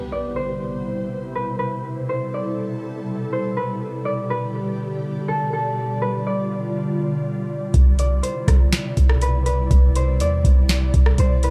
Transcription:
0.00 7.70 B2 medium
0.00 3.77 C3 medium
0.00 11.50 G3 medium
0.00 3.77 E4 medium
0.00 1.82 C5 loud
0.00 impact medium
0.12 1.97 D5 medium
0.36 1.41 C5 medium
1.35 1.58 B4 medium
1.59 2.15 B4 medium
1.84 3.79 A4 loud
2.09 3.32 C5 medium
2.34 4.05 D5 medium
3.33 3.63 C5 medium
3.57 4.30 B4 medium
3.81 7.70 D3 medium
3.81 5.75 G4 medium
3.81 11.50 D5 loud
4.05 5.90 D5 medium
4.30 6.01 B4 medium
5.28 5.53 A4 loud
5.53 7.73 A4 medium
5.77 7.72 F4 medium
6.02 8.07 B4 medium
6.27 7.99 D5 medium
7.74 8.21 C2 loud
7.74 11.50 B2 medium
7.74 11.50 C3 medium
7.74 11.50 E4 medium
7.74 kick loud
7.74 closed hi-hat medium
7.99 9.84 D5 medium
7.99 closed hi-hat medium
8.23 9.28 C5 medium
8.23 closed hi-hat medium
8.48 8.71 C2 loud
8.48 kick loud
8.48 cross-stick medium
8.48 closed hi-hat medium
8.73 snare loud
8.73 closed hi-hat medium
8.97 9.68 C2 loud
8.97 kick medium
8.97 closed hi-hat medium
9.09 cross-stick loud
9.21 9.45 B4 medium
9.21 closed hi-hat medium
9.46 10.02 B4 medium
9.46 closed hi-hat medium
9.71 10.21 C2 loud
9.71 kick loud
9.71 closed hi-hat medium
9.96 11.19 C5 medium
9.96 closed hi-hat medium
10.20 10.43 E2 loud
10.20 11.50 D5 medium
10.20 closed hi-hat medium
10.45 10.92 C2 loud
10.45 kick loud
10.45 closed hi-hat medium
10.69 snare loud
10.69 closed hi-hat medium
10.94 11.17 C2 loud
10.94 kick medium
10.94 closed hi-hat medium
11.06 cross-stick loud
11.18 11.50 C2 loud
11.18 11.50 C5 medium
11.18 closed hi-hat medium
11.43 11.50 B4 medium
11.43 closed hi-hat medium

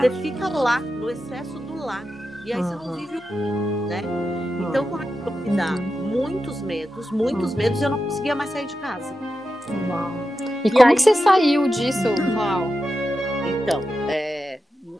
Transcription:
0.00 0.34 F#2 medium
0.00 1.02 F#3 medium
0.00 1.06 A#3 medium
0.00 0.31 F#4 medium
0.00 0.30 F#5 medium
0.32 1.06 D#2 medium
0.32 1.04 D#4 medium
0.32 1.07 D#5 medium
1.07 2.93 C#2 medium
1.07 2.93 F3 medium
1.07 2.93 G#3 medium
1.07 2.57 C#4 medium
1.07 2.52 C#5 medium
2.92 3.04 F4 medium
2.92 2.99 F5 medium
3.06 3.17 F4 medium
3.06 3.29 F5 medium
3.29 4.04 G#2 medium
3.29 3.98 G#3 medium
3.29 3.98 G#4 medium
3.29 3.98 G#5 medium
4.02 4.73 F2 medium
4.02 4.70 F3 medium
4.02 4.70 F4 medium
4.02 4.70 F5 medium
4.72 4.84 C#2 medium
4.72 4.96 C#3 medium
4.72 4.83 C#4 medium
4.72 4.84 C#5 medium
4.97 5.22 C#2 medium
4.97 5.08 C#3 medium
4.97 5.08 C#4 medium
4.97 5.19 C#5 medium
5.20 5.46 F2 medium
5.20 5.43 F3 medium
5.20 5.44 F4 medium
5.20 5.45 F5 medium
5.44 6.15 C#2 medium
5.44 6.11 C#3 medium
5.44 6.12 C#4 medium
5.44 6.12 C#5 medium
6.15 6.82 C#2 medium
6.15 6.82 C#3 medium
6.15 6.82 C#4 medium
6.15 6.82 C#5 medium
7.20 7.32 F2 medium
7.20 7.27 F3 medium
7.20 7.31 F4 medium
7.20 7.27 F5 medium
7.32 7.55 F2 medium
7.32 7.55 F3 medium
7.32 7.43 F4 medium
7.32 7.44 F5 medium
7.55 8.15 G#1 medium
7.55 8.58 G#2 medium
7.55 7.82 D#3 medium
7.55 7.82 C4 medium
7.55 8.22 G#4 loud
7.55 8.23 G#5 loud
8.27 8.97 D#4 loud
8.27 8.93 D#5 medium
8.96 9.19 C4 loud
8.96 9.08 C5 medium
9.20 9.42 C4 loud
9.20 9.42 C5 medium
9.44 9.55 D#4 loud
9.44 9.66 D#5 medium
9.66 10.25 A#1 medium
9.66 9.91 C#3 medium
9.66 9.91 A#3 medium
9.66 10.33 C#4 loud
9.66 10.33 C#5 medium
10.37 11.02 C#4 loud
10.37 11.03 C#5 medium
11.06 11.72 F4 loud
11.06 11.72 F5 medium
11.76 14.13 C#2 medium
11.76 12.77 C#3 medium
11.76 13.13 C#3 medium
11.76 13.13 G#3 medium
11.76 12.78 F4 loud
11.76 12.78 F5 loud
12.82 13.15 C#5 loud
12.82 13.15 C#6 medium
13.17 13.84 C#3 medium
13.17 13.84 G#3 medium
13.17 13.39 C#5 loud
13.17 13.39 C#6 loud
13.40 13.63 A#4 loud
13.40 13.51 A#5 loud
13.64 13.87 G#4 loud
13.64 13.75 G#5 medium
13.87 14.13 C#3 medium
13.87 14.13 G#3 medium
13.87 14.13 G#4 loud
13.87 14.13 G#5 loud

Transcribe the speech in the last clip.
Você fica lá, no excesso do lá. E aí você não Uhum. vive o né? Então Uhum. começou a me dar Uhum. muitos medos, muitos Uhum. medos, e eu não conseguia mais sair de casa. Uau. E, E como aí- que você saiu disso, Uau? Então, é,